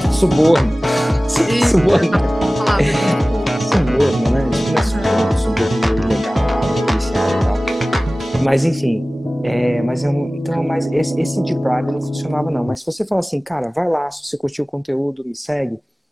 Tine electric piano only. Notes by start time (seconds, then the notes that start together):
0.03 A3 C#4 D#4 G#4
0.82 A3 C#4 D#4 A4
2.14 A3 C#4 D#4 G#4
2.93 A3 C#4 D#4 G#4
4.25 A3 B3 E4 G#4
5.04 A3 B3 E4 A4
6.35 A3 B3 E4 G#4
7.14 A3 B3 E4 G#4
8.45 C#3 B3 D#4 E4 G#4
9.25 C#3 B3 D#4 E4 B4
10.56 C#3 B3 D#4 E4 G#4
11.35 C#3 B3 D#4 E4 G#4
12.67 A2 B3 C#4 E4 F#4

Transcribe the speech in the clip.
Suborno. Você tá suborno? suborno, né? Tipo, não é suborno, suborno ilegal lá, do policial e tal. Mas, enfim. É, mas é um, então, mas esse, esse de bribe não funcionava, não. Mas se você fala assim, cara, vai lá, se você curtiu o conteúdo, me segue,